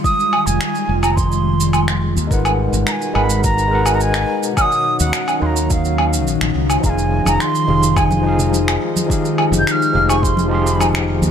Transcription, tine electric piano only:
X:1
M:4/4
L:1/8
Q:1/4=106
K:Fphr
V:1 name="Tine electric piano"
z8 | [A,EB_cg]3 [A,EBcg]2 [A,EBcg]3 | [E,EGdg]3 [E,EGdf]2 z3 | [F,EFAf]3 [F,E=GAf]2 [F,EFAf]3 |
[F,E=GAf]3 [F,EGAf]2 [F,EGAf]3 |]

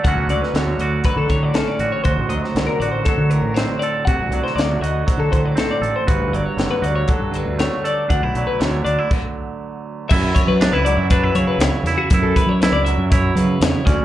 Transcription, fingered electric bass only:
X:1
M:4/4
L:1/16
Q:1/4=119
K:F#phr
V:1 name="Fingered electric bass" clef=bass
D,, C,, C,, z D,,2 D,,2 z D, D,2 z2 A,,, z | D,, A,,, D,, z =C,, z A,,,2 z D,2 A,,,2 z3 | =C, =C,, C,, z D,,2 D,,2 z D, D,2 z2 A,,, z | G,,, D,, G,,, z F,,, z D,,2 z G,,2 D,,2 z3 |
D,, B,,, B,,, z D,,2 D,, z8 z | F,,2 z F,2 C,,2 F,,3 F, z C,, z E,, z | F,,2 z F,2 C,,2 F,,3 F, z E,, z D,, z |]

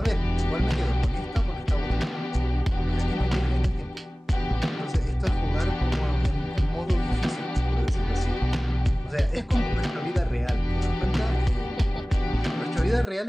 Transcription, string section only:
X:1
M:4/4
L:1/8
Q:"Swing 16ths" 1/4=92
K:Em
V:1 name="String section"
[E,B,DFG]4- [E,B,DFG] [E,B,DFG]3 | [E,B,DFG]4 z [E,B,DFG]2 z | [E,B,DFG]4- [E,B,DFG] [E,B,DFG]3 | [E,B,DFG]4 z [E,B,DFG]2 z |
[E,B,DFG]4- [E,B,DFG] [E,B,DFG]3 |]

